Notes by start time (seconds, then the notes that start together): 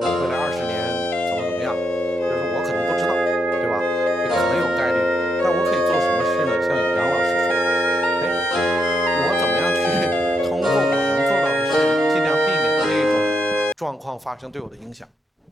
0.02 F2 C4 F4 G#4 F5
0.06 F2
0.32 G#5
0.59 G5
1.13 F5
1.40 D#5
1.66 C#5
2.21 G#4 C5
2.73 F5
3.26 D#5
3.52 C#5
3.80 C5
4.07 D#5
4.30 A#3 F4 A#4
4.34 F2 A#4 C#5
4.60 A#4
4.87 C5
5.39 C#5
5.66 D#5
5.93 F5
6.20 D#5
6.45 A#4 C#5
6.71 D#5
6.98 F5
7.50 G#5
8.03 A#5
8.29 G5
8.51 C4 F4 G#4
8.55 F2 G#4 G#5
8.80 C6
9.06 A#5
9.33 G5
9.58 G#5
9.85 G5
10.12 F5
10.38 C#5
10.62 C#4 F4 A#4 D#5
10.66 C#3 A#4
10.92 G5
11.20 F5
11.45 G#5
11.69 C#4 D#4 A#4 G5
11.74 D#3 A#4
12.00 F5
12.27 G5
12.78 G#3 C4 D#4
12.82 G#2 G#4 C5 G#5